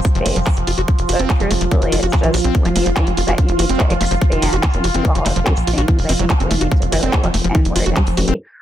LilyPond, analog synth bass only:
\new Staff \with { instrumentName = "Analog synth bass" } { \clef bass \time 4/4 \tempo 4 = 144 r16 f,,16 ges,,16 f,,16 r16 f,,16 f,,16 f,,16 r16 f,,16 f,,16 f,,16 r16 f,,16 f,,16 f,,16 | r16 f,,16 f,,16 f,,16 r16 bes,,16 bes,,16 bes,,16 r16 f,,16 f,,16 f,,16 r16 f,,16 f,,16 f,,16 | r16 f,,16 ges,,16 f,,16 r16 f,,16 f,,16 f,,16 r16 f,,16 f,,16 f,,16 r16 f,,16 f,,16 f,,16 | r16 f,,16 f,,16 f,,16 r16 bes,,16 bes,,16 bes,,16 r16 f,,16 f,,16 f,,16 r16 f,,16 f,,16 f,,16 |
r16 f,,16 ges,,16 f,,16 r16 f,,16 f,,16 f,,16 r16 f,,16 f,,16 f,,16 r16 f,,16 f,,16 f,,16 | }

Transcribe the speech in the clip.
space. So, truthfully, it's just when you think that you need to expand and do all of these things, I think we need to really look inward and see